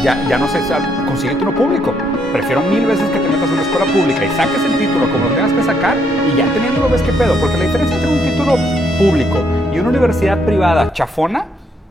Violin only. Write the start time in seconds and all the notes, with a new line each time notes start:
Already playing: F#5
0.11 G#5
2.15 B4
2.44 C#5
3.31 D#5
3.88 E5
4.09 E5
4.17 D#5
6.49 C#5
6.77 B4
7.05 D#5
7.91 E5
8.49 F#5
8.77 E5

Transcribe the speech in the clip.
Ya, ya no sé, consíguete uno público. Prefiero mil veces que te metas a una escuela pública y saques el título como lo tengas que sacar y ya teniéndolo ves qué pedo. Porque la diferencia entre un título público y una universidad privada chafona,